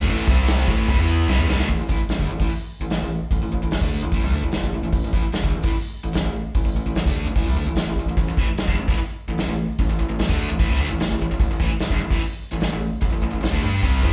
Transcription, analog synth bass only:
0.08 0.27 A1 loud
0.28 0.66 C2 medium
0.68 0.87 A1 loud
0.88 0.97 C2 medium
0.97 1.26 E2 medium
1.28 1.37 C2 loud
1.38 1.46 E2 medium
1.46 1.56 C2 loud
1.56 1.67 D2 medium
1.68 1.77 A1 medium
1.78 1.88 A1 medium
1.89 1.98 A1 medium
1.98 2.08 A1 soft
2.08 2.19 A1 medium
2.20 2.29 G1 medium
2.30 2.40 A1 medium
2.40 2.50 A1 medium
2.80 2.90 A1 medium
2.91 3.01 A1 medium
3.02 3.20 A1 medium
3.31 3.41 A1 medium
3.43 3.52 A1 medium
3.53 3.62 A1 medium
3.63 3.72 A1 medium
3.73 3.81 A1 medium
3.81 4.01 D2 medium
4.03 4.11 A1 medium
4.12 4.22 A1 medium
4.23 4.33 C2 medium
4.34 4.43 D2 medium
4.44 4.53 A1 medium
4.55 4.62 A1 medium
4.63 4.71 A1 medium
4.72 4.82 A1 medium
4.82 4.92 A1 medium
4.92 5.02 A1 medium
5.03 5.12 A1 medium
5.13 5.23 A1 medium
5.24 5.32 A1 soft
5.33 5.42 A1 medium
5.43 5.53 G1 medium
5.54 5.63 A1 medium
5.64 5.73 A1 medium
5.74 5.93 A1 soft
6.05 6.14 A1 medium
6.15 6.24 A1 medium
6.25 6.44 A1 medium
6.55 6.64 A1 medium
6.64 6.74 A1 medium
6.74 6.84 A1 medium
6.86 6.95 A1 medium
6.95 7.05 A1 medium
7.06 7.24 D2 medium
7.24 7.35 A1 medium
7.36 7.46 A1 medium
7.46 7.55 C2 medium
7.55 7.64 D2 medium
7.65 7.74 A1 medium
7.75 7.85 A1 medium
7.85 7.95 A1 medium
7.95 8.05 A1 medium
8.05 8.16 A1 medium
8.17 8.25 A1 medium
8.26 8.36 A1 medium
8.37 8.46 A1 medium
8.46 8.55 A1 soft
8.56 8.66 A1 medium
8.68 8.77 G1 medium
8.78 8.87 A1 medium
8.88 8.97 A1 medium
8.97 9.16 A1 soft
9.28 9.36 A1 medium
9.37 9.47 A1 medium
9.47 9.67 A1 medium
9.79 9.88 A1 medium
9.90 9.99 A1 medium
10.00 10.09 A1 medium
10.09 10.19 A1 medium
10.19 10.28 A1 medium
10.29 10.48 D2 medium
10.49 10.59 A1 medium
10.59 10.69 A1 medium
10.69 10.79 C2 medium
10.80 10.89 D2 medium
10.90 11.00 A1 medium
11.01 11.10 A1 medium
11.11 11.20 A1 medium
11.21 11.30 A1 medium
11.31 11.39 A1 medium
11.40 11.49 A1 medium
11.51 11.59 A1 medium
11.60 11.70 A1 medium
11.70 11.79 A1 soft
11.79 11.90 A1 medium
11.90 12.00 G1 medium
12.01 12.10 A1 medium
12.11 12.20 A1 medium
12.21 12.40 A1 soft
12.52 12.61 A1 medium
12.62 12.71 A1 medium
12.73 12.91 A1 medium
13.02 13.12 A1 medium
13.13 13.21 A1 medium
13.21 13.31 A1 medium
13.34 13.42 A1 medium
13.43 13.52 A1 medium
13.53 13.62 D2 medium
13.64 13.82 G2 loud
13.83 14.02 C2 medium
14.03 14.12 E2 medium

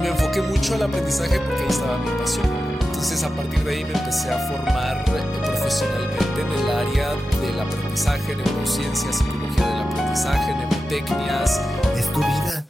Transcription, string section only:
0.00 0.54 F5 medium
0.00 1.66 C6 medium
0.00 0.55 D#6 medium
0.57 2.79 G#5 medium
0.57 2.79 A#5 medium
1.70 2.81 B5 medium
1.70 2.81 D6 medium
2.84 5.06 D#5 medium
2.84 8.43 D#6 medium
5.07 8.42 G#5 medium
6.20 7.32 C6 medium
7.33 8.44 C#6 medium
8.47 12.50 G#5 medium
8.47 9.58 A#5 medium
8.47 9.58 B5 medium
8.47 9.58 D6 medium
9.57 11.82 D#5 medium
9.57 12.50 C#6 medium
11.85 12.50 D#5 medium

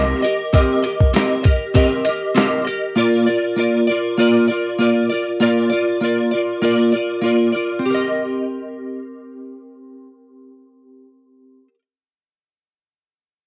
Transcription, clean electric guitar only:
0.00 0.23 C4 medium
0.00 0.24 G4 medium
0.00 0.23 A#4 medium
0.00 0.21 D#5 medium
0.22 0.53 G4 soft
0.22 0.54 A#4 soft
0.22 0.53 D#5 medium
0.53 0.84 C4 medium
0.53 0.84 G4 medium
0.53 0.83 A#4 medium
0.53 0.82 D#5 medium
0.83 1.14 G4 soft
0.83 1.15 A#4 soft
0.83 1.14 D#5 medium
1.14 1.44 C4 medium
1.14 1.45 G4 medium
1.14 1.44 A#4 medium
1.14 1.42 D#5 medium
1.44 1.74 G4 soft
1.44 1.75 A#4 soft
1.44 1.75 D#5 soft
1.74 2.05 C4 medium
1.74 2.06 G4 medium
1.74 2.06 A#4 medium
1.74 2.04 D#5 medium
2.05 2.35 G4 soft
2.05 2.36 A#4 soft
2.05 2.36 D#5 medium
2.35 2.66 C4 medium
2.35 2.67 G4 medium
2.35 2.66 A#4 medium
2.35 2.64 D#5 medium
2.65 2.96 G4 soft
2.65 2.96 A#4 soft
2.65 2.96 D#5 soft
2.96 3.27 A#3 medium
2.96 3.27 F4 medium
2.96 3.27 A#4 medium
2.96 3.25 D5 medium
3.26 3.56 F4 soft
3.26 3.57 A#4 soft
3.26 3.57 D5 medium
3.56 3.87 A#3 soft
3.56 3.88 F4 medium
3.56 3.88 A#4 medium
3.56 3.86 D5 medium
3.87 4.18 F4 soft
3.87 4.18 A#4 medium
3.87 4.18 D5 medium
4.17 4.48 A#3 medium
4.17 4.49 F4 medium
4.17 4.48 A#4 medium
4.17 4.46 D5 medium
4.48 4.79 F4 soft
4.48 4.79 A#4 soft
4.48 4.79 D5 soft
4.79 5.09 A#3 medium
4.79 5.10 F4 medium
4.79 5.10 A#4 medium
4.79 5.08 D5 medium
5.10 5.40 F4 soft
5.10 5.41 A#4 soft
5.10 5.40 D5 soft
5.40 5.70 A#3 medium
5.40 5.71 F4 medium
5.40 5.71 A#4 medium
5.40 5.68 D5 medium
5.70 6.01 F4 soft
5.70 6.02 A#4 soft
5.70 6.00 D5 medium
6.01 6.31 A#3 medium
6.01 6.32 F4 medium
6.01 6.32 A#4 medium
6.01 6.30 D5 medium
6.31 6.62 F4 soft
6.31 6.63 A#4 soft
6.31 6.61 D5 soft
6.62 6.92 A#3 medium
6.62 6.92 F4 medium
6.62 6.92 A#4 medium
6.62 6.91 D5 medium
6.92 7.22 F4 soft
6.92 7.23 A#4 soft
6.92 7.22 D5 soft
7.22 7.52 A#3 medium
7.22 7.53 F4 medium
7.22 7.54 A#4 medium
7.26 7.51 D5 medium
7.52 7.85 F4 soft
7.52 7.84 A#4 soft
7.52 7.83 D5 soft
7.79 11.67 C4 medium
7.86 11.74 G4 medium
7.90 11.79 A#4 medium
7.95 11.82 D#5 medium

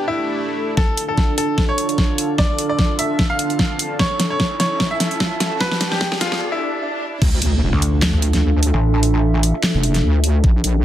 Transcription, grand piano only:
0.08 0.70 E4 medium
0.77 1.02 A4 medium
1.09 1.32 A4 medium
1.38 1.62 A4 medium
1.69 2.31 C#5 medium
2.38 2.63 D5 medium
2.69 2.93 D5 medium
2.99 3.23 E5 loud
3.30 3.92 F5 medium
3.99 4.24 C#5 loud
4.30 4.54 C#5 medium
4.60 4.84 C#5 loud
4.91 5.53 E5 medium
5.61 5.85 B4 loud
5.92 6.15 G4 medium
6.21 6.45 F4 medium
6.52 7.14 E4 medium

